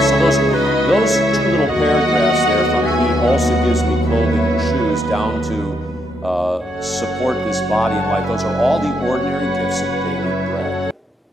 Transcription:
Already playing: cello section C#2, double bass section C#2, french horn section E3 C#4, violin section E4 E5, viola section A4, flute C#5, oboe C#5
0.12 viola section G#4
0.52 violin section D#4 D#5, viola section F#4, flute B4, oboe B4
0.92 viola section E4, violin section E4 E5, flute C#5, oboe C#5
1.30 viola section G#4
1.68 cello section D#2, double bass section D#2, french horn section F#3 B3, violin section F#4 F#5, viola section F#4, flute D#5, oboe D#5
2.85 violin section G#4 G#5, flute E5, oboe E5
3.25 violin section F#4 F#5, viola section F#4, flute D#5, oboe D#5
4.06 violin section E4 E5, viola section B4, flute C#5, oboe C#5
4.90 violin section D#4 D#5, flute B4, oboe B4
6.61 double bass section F#1, cello section F#2, french horn section F#3 C#4, violin section F#4 F#5, viola section A4, flute C#5, oboe C#5
7.43 viola section C#5
7.83 violin section A4 A5, oboe F#5, flute F#5
8.23 violin section G#4 G#5, viola section B4, flute E5, oboe E5
8.65 viola section A3
9.03 violin section F#4 F#5, oboe C#5, flute C#5, viola section C#5
9.43 viola section B4
10.18 violin section E4 E5, oboe C#5, flute C#5
10.58 violin section F#4 F#5, viola section A4, oboe C#5, flute C#5

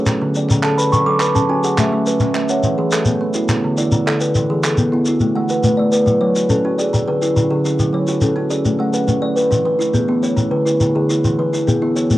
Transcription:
Already playing: kalimba F#4 G#4
0.06 kalimba D3, clap, shekere
0.22 kalimba D3
0.35 kalimba D5, shekere
0.49 kalimba D3, clap, shekere
0.63 kalimba D3 A4 A5, clap
0.78 kalimba B4 B5, shekere
0.92 kalimba F#3 C#6, shekere
1.06 kalimba F#3 A4 D6
1.20 kalimba B4 B5, clap, shekere
1.35 kalimba C#4 A5, shekere
1.49 kalimba C#4 F#4 G#5
1.64 kalimba G#4 F#5, shekere
1.78 kalimba A3 E5, clap, shekere
1.92 kalimba A3
2.06 kalimba B4, shekere
2.20 kalimba A3, clap, shekere
2.34 kalimba A3 E5, clap
2.49 kalimba C#5 F#5, shekere
2.63 kalimba E3, shekere
2.78 kalimba E3 G#4
2.91 kalimba F#4 A4, clap, shekere
3.05 kalimba B3, shekere
3.21 kalimba B3
3.34 kalimba E4 F#4, shekere
3.49 kalimba D3, clap, shekere
3.64 kalimba D3
3.78 kalimba E4 D5, shekere
3.92 kalimba D3, shekere
4.06 kalimba D3 A4, clap
4.21 kalimba B4, shekere
4.35 kalimba E3, shekere
4.50 kalimba E3 G#4
4.63 kalimba A4, clap, shekere
4.77 kalimba B3, shekere
4.92 kalimba B3 E4
5.05 kalimba E4 F#4, shekere
5.20 kalimba A3, shekere
5.35 kalimba A3 F#5
5.49 kalimba B4 F#5, shekere
5.63 kalimba A3 B4, shekere
5.77 kalimba A3 D5
5.92 kalimba B4, shekere
6.06 kalimba F#3, shekere
6.21 kalimba F#3 C#5
6.35 kalimba F#4, shekere
6.49 kalimba C#4 A4, shekere
6.65 kalimba C#4 F#4
6.78 kalimba G#4 D5, shekere
6.93 kalimba D3, shekere
7.08 kalimba D3 B4
7.22 kalimba E4 B4, shekere
7.36 kalimba D3 E4, shekere
7.51 kalimba D3 G#4
7.65 kalimba E4, shekere
7.79 kalimba F#3, shekere
7.93 kalimba F#3 C#5
8.08 kalimba F#4, shekere
8.21 kalimba C#4 A4, shekere
8.36 kalimba C#4 F#4
8.51 kalimba G#4 D5, shekere
8.65 kalimba A3, shekere
8.79 kalimba A3 F#5
8.93 kalimba B4 F#5, shekere
9.08 kalimba A3 B4, shekere
9.22 kalimba A3 D5
9.36 kalimba B4, shekere
9.51 kalimba E3, shekere
9.65 kalimba E3 B4
9.79 kalimba E4, shekere
9.94 kalimba B3 G#4, shekere
10.08 kalimba B3 E4
10.23 kalimba F#4 C#5, shekere
10.37 kalimba D3, shekere
10.51 kalimba D3 B4
10.65 kalimba E4 B4, shekere
10.80 kalimba D3 E4, shekere
10.95 kalimba D3 G#4
11.09 kalimba E4, shekere
11.24 kalimba E3, shekere
11.39 kalimba E3 B4
11.53 kalimba E4, shekere
11.67 kalimba B3 G#4, shekere
11.82 kalimba B3 E4
11.96 kalimba F#4 C#5, shekere
12.10 kalimba A3, shekere

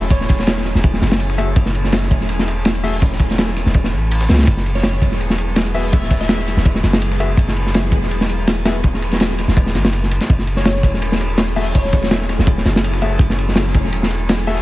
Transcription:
Already playing: 808-style bass E1, sub drop
0.02 ride
0.10 synth pluck C#5, kick, ride, tambourine
0.21 snare
0.29 kick, snare, ride, tambourine
0.39 snare, tambourine
0.43 snare, ride, tambourine
0.47 snare, tambourine
0.58 snare
0.65 snare, ride, tambourine
0.75 808-style bass E1, snare
0.83 kick, ride, tambourine
0.94 snare
1.02 808-style bass F#1, snare, ride, tambourine
1.12 snare
1.20 ride, tambourine
1.30 snare
1.38 grand piano A3 F#4 G#4 E5, ride, tambourine
1.56 808-style bass F#1, string machine F#3 A3 C#4 E4 G#4, kick, ride, tambourine
1.66 snare
1.74 ride, tambourine
1.84 snare
1.92 snare, ride, tambourine
2.02 snare
2.11 kick, ride, tambourine
2.20 808-style bass E1, snare
2.29 ride, tambourine
2.39 snare
2.47 snare, ride, tambourine
2.65 snare, ride, tambourine
2.75 closed hi-hat
2.83 grand piano A3 F#4 G#4 E5, open hi-hat, tambourine
2.93 ride
3.02 kick, ride, tambourine
3.12 snare
3.20 kick, ride, tambourine
3.30 snare, closed hi-hat
3.38 snare, ride, tambourine
3.48 snare
3.56 snare, ride, tambourine
3.66 808-style bass E1, snare
3.74 kick, ride, tambourine
3.84 snare
3.93 808-style bass A1, snare, tambourine
4.11 ride, tambourine
4.21 snare
4.29 808-style bass C#2, snare, ride, tambourine
4.34 snare, ride
4.39 snare, ride
4.43 808-style bass F#1, string machine F#3 G#3 B3 E4 G#4, snare, ride, tambourine
4.47 kick, ride
4.57 snare
4.66 ride, tambourine
4.75 synth pluck C#5, snare
4.83 snare, ride, tambourine
4.93 snare
5.02 kick, ride, tambourine
5.11 808-style bass E1, snare
5.20 ride, tambourine
5.30 snare
5.38 snare, ride, tambourine
5.56 snare, ride, tambourine
5.66 closed hi-hat
5.74 grand piano B3 F#4 G#4 E5, open hi-hat, tambourine
5.85 ride
5.93 synth pluck E5, kick, ride, tambourine
6.03 snare
6.11 kick, snare, ride, tambourine
6.21 synth pluck E5, snare, tambourine
6.25 snare, tambourine
6.29 snare, ride, tambourine
6.39 snare
6.47 snare, ride, tambourine
6.57 808-style bass E1, snare
6.65 kick, ride, tambourine
6.75 snare
6.83 808-style bass F#1, snare, ride, tambourine
6.93 snare
7.02 ride, tambourine
7.12 snare
7.20 grand piano B3 F#4 G#4 E5, ride, tambourine
7.37 808-style bass F#1, string machine F#3 G#3 B3 E4 G#4, kick, ride, tambourine
7.48 snare
7.56 ride, tambourine
7.67 snare
7.74 snare, ride, tambourine
7.85 snare
7.92 kick, ride, tambourine
8.02 808-style bass E1, snare
8.11 ride, tambourine
8.21 snare
8.29 ride, tambourine
8.47 snare, ride, tambourine
8.65 grand piano B3 F#4 G#4 E5, snare, ride, tambourine
8.83 kick, ride, tambourine
8.94 snare
9.02 ride, tambourine
9.12 snare, closed hi-hat
9.20 snare, ride, tambourine
9.30 snare
9.38 snare, ride, tambourine
9.48 808-style bass E1, snare
9.56 kick, ride, tambourine
9.66 snare
9.74 808-style bass G#1, snare, ride, tambourine
9.84 808-style bass F#1, snare
9.93 snare, ride
10.02 snare, tambourine
10.11 ride
10.21 snare
10.29 808-style bass F#1, string machine F#3 A3 C#4 E4 G#4, kick, ride, tambourine
10.39 snare
10.47 ride, tambourine
10.56 synth pluck C#5, snare
10.65 snare, ride, tambourine
10.76 snare
10.83 kick, ride, tambourine
10.93 808-style bass E1, snare
11.02 ride, tambourine
11.12 snare
11.20 snare, ride, tambourine
11.38 snare, ride, tambourine
11.48 closed hi-hat
11.56 grand piano A3 F#4 G#4 E5, open hi-hat, tambourine
11.67 ride
11.74 synth pluck C#5, kick, ride, tambourine
11.85 snare
11.93 kick, snare, ride, tambourine
12.03 snare, tambourine
12.07 snare, tambourine
12.11 snare, ride, tambourine
12.21 snare
12.29 snare, ride, tambourine
12.39 808-style bass E1, snare
12.47 kick, ride, tambourine
12.58 snare
12.65 808-style bass F#1, snare, ride, tambourine
12.76 snare
12.84 ride, tambourine
12.94 snare
13.02 grand piano A3 F#4 G#4 E5, ride, tambourine
13.19 808-style bass F#1, string machine F#3 A3 C#4 E4 G#4, kick, ride, tambourine
13.30 snare
13.38 ride, tambourine
13.49 snare
13.56 snare, ride, tambourine
13.67 snare
13.74 kick, ride, tambourine
13.84 808-style bass E1, snare
13.92 ride, tambourine
14.03 snare
14.10 snare, ride, tambourine
14.29 snare, ride, tambourine
14.39 closed hi-hat
14.47 grand piano A3 F#4 G#4 E5, open hi-hat, tambourine
14.57 ride

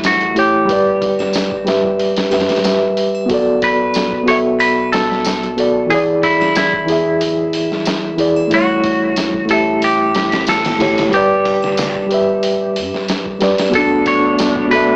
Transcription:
Already playing: sub bass A1, reed electric piano A3 E4 G4 C#5 E5
0.04 clean electric guitar F#4, snare, open hi-hat, tambourine
0.21 closed hi-hat
0.34 reed electric piano A3 E4 G4 C#5, open hi-hat
0.39 clean electric guitar G4
0.65 reed electric piano G3 G4
0.69 sub bass G1, reed electric piano B4 D5, kick, open hi-hat
1.02 kick, open hi-hat
1.19 snare, triangle
1.33 snare, open hi-hat, tambourine
1.52 kick
1.65 reed electric piano G3 G4 B4 E5, snare, open hi-hat
1.84 kick
1.99 sub bass D1, open hi-hat
2.17 snare, open hi-hat
2.30 sub bass G2, reed electric piano G3 G4 B4, snare, open hi-hat, triangle
2.34 reed electric piano E5
2.40 snare, open hi-hat
2.49 sub bass D1, snare, open hi-hat
2.56 snare, open hi-hat
2.62 reed electric piano G3 G4 B4 E5, snare, open hi-hat, tambourine
2.97 open hi-hat
3.15 triangle
3.26 reed electric piano B3 F#4, kick, open hi-hat
3.30 sub bass B1, reed electric piano A4 D5
3.62 clean electric guitar B4, kick, open hi-hat
3.94 snare, open hi-hat, tambourine
4.12 kick
4.23 reed electric piano B3 F#4
4.28 reed electric piano A4 E5, clean electric guitar C#5, open hi-hat
4.59 clean electric guitar B4, open hi-hat, triangle
4.92 clean electric guitar A4, snare, open hi-hat
5.12 snare
5.25 snare, open hi-hat, tambourine
5.43 closed hi-hat
5.56 reed electric piano B3 F#4 A4 D5, open hi-hat
5.86 reed electric piano E3 E4, clean electric guitar G#4
5.90 sub bass E1, reed electric piano G#4 D5, kick, open hi-hat
6.23 clean electric guitar E4, kick, open hi-hat
6.41 snare, triangle
6.55 clean electric guitar E4, snare, open hi-hat, tambourine
6.73 kick
6.84 reed electric piano E3 E4, open hi-hat
6.90 reed electric piano G#4 E5
7.21 sub bass D1, open hi-hat
7.53 open hi-hat, triangle
7.72 snare
7.85 sub bass E1, snare, open hi-hat, tambourine
8.16 reed electric piano E3 E4 G#4 D5, open hi-hat
8.36 triangle
8.47 reed electric piano A3 E4, open hi-hat
8.51 sub bass A1, reed electric piano G3 C#5, clean electric guitar F#4, kick
8.84 kick, open hi-hat
9.16 snare, open hi-hat, tambourine
9.34 kick
9.45 reed electric piano A3 E4, open hi-hat
9.50 reed electric piano G4 E5, clean electric guitar A4
9.82 clean electric guitar G4, open hi-hat, triangle
10.15 snare, open hi-hat
10.32 snare, open hi-hat
10.47 clean electric guitar A4, snare, open hi-hat, tambourine
10.65 snare, open hi-hat
10.78 reed electric piano A3 E4 G4 C#5, snare, open hi-hat
10.98 snare, open hi-hat
11.09 reed electric piano G3 G4, kick, open hi-hat
11.13 sub bass G1, clean electric guitar G4, reed electric piano B4 D5
11.45 kick, open hi-hat
11.62 snare, triangle
11.77 snare, open hi-hat, tambourine
11.95 kick
12.06 reed electric piano G3 G4
12.11 reed electric piano B4 E5, open hi-hat
12.43 sub bass D1, open hi-hat
12.76 sub bass G2, open hi-hat, triangle
12.94 sub bass D1, snare
13.08 snare, open hi-hat, tambourine
13.26 kick
13.39 reed electric piano G3 G4 B4 D5, snare, open hi-hat
13.58 snare, open hi-hat, triangle
13.69 string section A3 B3 D4, reed electric piano B3 F#4, kick, open hi-hat
13.74 sub bass B1, reed electric piano D4 A4, clean electric guitar A4
14.06 clean electric guitar C#5, kick, open hi-hat
14.39 snare, open hi-hat, tambourine
14.56 kick
14.68 reed electric piano B3 F#4, clean electric guitar B4, open hi-hat
14.73 reed electric piano A4 E5

